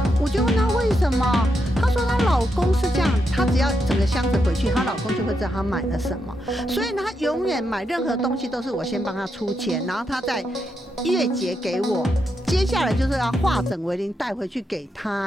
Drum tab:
RD |xxxxxxxxxxxxxxxx|xxxxxxxxxxxxxxxx|xxxxxxxxxxxxxxxx|----------------|
HH |xxoxxxoxxxoxxxox|xxoxxxoxxxoxxxox|xxoxxxoxxxoxxxox|----------------|
TB |x-xxx-xxx-xxx-xx|x-xxx-xxx-xxx-xx|x-xxxxxxxxxxxxxx|--xxx-xxx-xxx-xx|
SD |----o-------o---|----o-------o---|----o-------o--o|----------------|
T2 |---o-o-----o--oo|---o-o-----o--oo|---o-o-----o--oo|----------------|
BD |o---o---o---o---|o---o---o---o---|o---o---o-------|----------------|

RD |----------------|----------------|----------------|----------------|
HH |----------------|----------------|----------------|xxoxxxoxxxoxxxox|
TB |x-xxx-xxx-xxx-xx|x-xxx-xxx-xxx-xx|x-xxx-xxx-xxx-xx|----------------|
SD |----------------|----------------|----------------|o---o---o---o---|
T2 |----------------|----------------|----------------|----------------|
BD |----------------|----------------|----------------|o---o---o---o---|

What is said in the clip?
我就问他为什么？他说她老公是这样，她只要整个箱子回去，她老公就会知道她买了什么。所以呢，她永远买任何东西都是我先帮她出钱，然后她再。”月结给我，接下来就是要化整为零带回去给他。